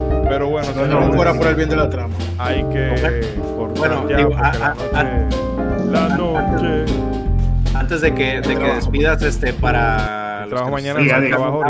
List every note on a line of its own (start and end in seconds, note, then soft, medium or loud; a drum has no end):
0.00 0.22 A4 medium
0.09 0.23 F#2 medium
0.09 0.23 A3 soft
0.09 0.24 D4 soft
0.09 0.24 D#4 soft
0.09 0.24 G4 medium
0.09 0.16 D#5 medium
0.09 kick soft
0.23 0.98 A1 medium
0.23 1.64 A4 medium
0.23 1.63 F5 medium
0.23 brush sweep soft
0.23 kick soft
0.63 snare soft
0.63 hi-hat pedal medium
0.91 1.40 A3 medium
0.91 1.40 D4 medium
0.91 1.40 D#4 medium
0.91 1.40 G4 medium
1.02 1.77 C2 medium
1.02 brush sweep soft
1.02 kick soft
1.41 snare medium
1.41 hi-hat pedal soft
1.68 1.80 A3 medium
1.68 1.80 D4 medium
1.68 1.81 D#4 medium
1.68 1.80 G4 medium
1.79 2.54 F2 medium
1.79 brush sweep soft
1.79 kick soft
2.19 snare medium
2.19 hi-hat pedal soft
2.44 2.95 A3 soft
2.44 2.96 D4 soft
2.44 2.96 D#4 soft
2.44 2.96 G4 medium
2.44 snare soft
2.57 3.18 C2 medium
2.57 brush sweep soft
2.57 kick soft
2.96 snare soft
2.96 hi-hat pedal soft
3.21 3.35 D#2 soft
3.21 snare soft
3.35 4.11 F2 medium
3.35 3.96 A3 soft
3.35 3.96 D4 soft
3.35 3.96 D#4 soft
3.35 3.97 G4 soft
3.35 brush sweep soft
3.35 kick soft
3.75 snare medium
3.75 hi-hat pedal soft
4.00 4.13 A3 medium
4.00 4.13 D4 soft
4.00 4.14 D#4 soft
4.00 4.14 A4 medium
4.14 4.51 C2 medium
4.14 brush sweep soft
4.14 kick soft
4.53 4.90 A1 medium
4.53 snare medium
4.53 hi-hat pedal medium
4.78 5.54 G#4 medium
4.78 5.16 D5 medium
4.78 snare soft
4.92 5.66 A#1 medium
4.92 5.52 G#3 soft
4.92 5.52 C4 soft
4.92 5.52 D4 soft
4.92 5.52 G5 medium
4.92 brush sweep soft
4.92 kick soft
5.17 kick medium
5.30 5.72 C5 medium
5.30 snare soft
5.30 hi-hat pedal medium
5.57 5.70 G#3 medium
5.57 5.70 C4 medium
5.57 5.70 D4 soft
5.57 5.70 F4 medium
5.69 6.18 D2 medium
5.69 5.97 D5 medium
5.69 brush sweep soft
5.69 kick soft
5.73 6.46 G#4 soft
5.95 6.32 F5 medium
5.95 snare medium
5.95 ride medium
6.09 hi-hat pedal soft
6.23 6.35 C2 soft
6.35 6.47 A1 medium
6.35 7.49 D5 medium
6.35 7.48 G5 medium
6.47 6.84 A#1 medium
6.47 6.71 G#3 soft
6.47 6.72 C4 soft
6.47 6.72 D4 soft
6.47 6.72 G4 soft
6.47 brush sweep soft
6.47 kick soft
6.87 7.24 G#1 medium
6.87 7.11 G#3 soft
6.87 7.11 C4 soft
6.87 7.11 D4 soft
6.87 7.12 G4 medium
6.87 snare medium
6.87 hi-hat pedal medium
7.12 snare soft
7.26 7.86 F1 medium
7.26 brush sweep soft
7.26 kick soft
7.66 snare soft
7.66 hi-hat pedal medium
7.90 muted upright bass stroke soft
7.90 snare soft
8.04 8.78 A#1 medium
8.04 8.27 G#3 soft
8.04 8.28 C4 soft
8.04 8.28 D4 soft
8.04 8.28 G4 medium
8.04 brush sweep soft
8.04 kick soft
8.43 8.67 G#3 medium
8.43 8.67 C4 medium
8.43 8.67 D4 medium
8.43 8.67 A#4 medium
8.43 snare soft
8.43 hi-hat pedal medium
8.81 9.42 F1 medium
8.81 brush sweep soft
8.81 kick soft
9.21 snare soft
9.21 hi-hat pedal medium
9.45 9.58 D#2 medium
9.45 snare soft
9.59 10.07 F1 medium
9.59 brush sweep soft
9.59 kick soft
9.63 9.84 A3 soft
9.63 9.84 D4 soft
9.63 9.84 D#4 soft
9.63 9.84 G4 medium
9.98 snare medium
9.98 hi-hat pedal medium